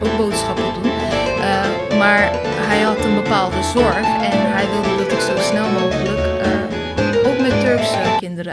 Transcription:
Already playing: upright bass E1
0.04 steel-string acoustic guitar E3 G3 C4 E4 A4
0.30 upright bass A1, steel-string acoustic guitar E3 G3 C4 E4 A4
0.56 upright bass G1, steel-string acoustic guitar E3 G3 C4 E4 A4
0.82 upright bass E1, steel-string acoustic guitar E3 G3 C4 E4 A4
1.00 steel-string acoustic guitar E5
1.09 upright bass G1, steel-string acoustic guitar E3 G3 C4 E4 A4 D5
1.26 steel-string acoustic guitar C5
1.36 upright bass F1, steel-string acoustic guitar F3 C4 E4 A4 B4
1.52 steel-string acoustic guitar A4
1.62 upright bass A1, steel-string acoustic guitar F3 C4 E4 A4 C5
1.80 steel-string acoustic guitar C#5
1.89 upright bass C2, steel-string acoustic guitar F3 C4 E4 A4 D5
2.17 upright bass E2, steel-string acoustic guitar F3 C4 E4 A4
2.34 steel-string acoustic guitar B4
2.44 upright bass D2, steel-string acoustic guitar D3 F3 C4 D4 A4
2.52 steel-string acoustic guitar B4
2.63 steel-string acoustic guitar A4
2.71 upright bass G2, steel-string acoustic guitar D3 F3 C4 D4 G4 A4
2.87 steel-string acoustic guitar B4, muted upright bass stroke
2.97 upright bass F2, steel-string acoustic guitar D3 F3 C4 D4 A4 C5
3.23 upright bass C2, steel-string acoustic guitar D3 F3 C4 D4 A4
3.50 upright bass E2, steel-string acoustic guitar E3 A3 D4 E4 A4
3.77 upright bass D2, steel-string acoustic guitar E3 A3 D4 E4 A4 B5
3.92 steel-string acoustic guitar G#5, muted upright bass stroke
4.02 upright bass C2, steel-string acoustic guitar E3 A3 D4 A5
4.06 steel-string acoustic guitar E4 A4
4.20 steel-string acoustic guitar F5
4.29 upright bass B1, steel-string acoustic guitar E3 A3 D4 E4 A4 D5
4.46 steel-string acoustic guitar B4
4.56 upright bass A1, steel-string acoustic guitar E3 G3 C4 E4 A4 C5
4.73 steel-string acoustic guitar E4
4.83 upright bass B1, steel-string acoustic guitar E3 G3 C4 E4 G4 A4
4.98 steel-string acoustic guitar B4, muted upright bass stroke
5.08 upright bass C2, steel-string acoustic guitar E3 G3 C4 E4 A4 C5
5.18 steel-string acoustic guitar B4
5.28 steel-string acoustic guitar C5
5.36 upright bass A1, steel-string acoustic guitar E3 G3 C4 E4 A4 D5
5.52 steel-string acoustic guitar B4
5.62 upright bass B1, steel-string acoustic guitar B2 F#3 A3 D#4 F#4 A4
5.78 steel-string acoustic guitar C#5
5.89 upright bass C#2, steel-string acoustic guitar B2 F#3 A3 D#4 F#4 D#5
6.06 steel-string acoustic guitar C#5
6.16 upright bass D#2, steel-string acoustic guitar B2 F#3 A3 D#4 F#4
6.42 upright bass F#2, steel-string acoustic guitar B2 F#3 A3 D#4 F#4
6.70 upright bass E2, steel-string acoustic guitar E3 B3 D4 G#4
6.96 upright bass G#2, steel-string acoustic guitar E3 B3 D4 G#4 C5
7.13 steel-string acoustic guitar A#4
7.22 upright bass B2, steel-string acoustic guitar E3 B3 D4 G#4 B4
7.39 steel-string acoustic guitar C5
7.50 upright bass G#2, steel-string acoustic guitar E3 B3 D4 G#4 D5
7.66 steel-string acoustic guitar D#5
7.75 upright bass A2, steel-string acoustic guitar E3 G3 C4 E4 A4 E5
7.93 steel-string acoustic guitar G5
8.03 upright bass G2, steel-string acoustic guitar E3 G3 C4 E4 A4 A5

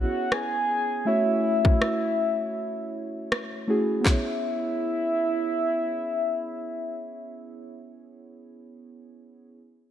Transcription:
Already playing: synth keys B3 C#4 E4 G#4 C#5, soft synth lead F#5
0.32 soft synth lead G#5, cross-stick
1.05 synth keys A3 C#4 E4 F#4 C#5, soft synth lead E5
1.64 synth keys A3 C#4 E4 F#4 C#5, kick
1.82 cross-stick
3.32 cross-stick
3.67 synth keys A3 C#4 E4 F#4 G#4
4.01 synth keys B3 C#4
4.06 synth keys E4, soft synth lead E5, kick, snare, clap
4.11 synth keys C#5

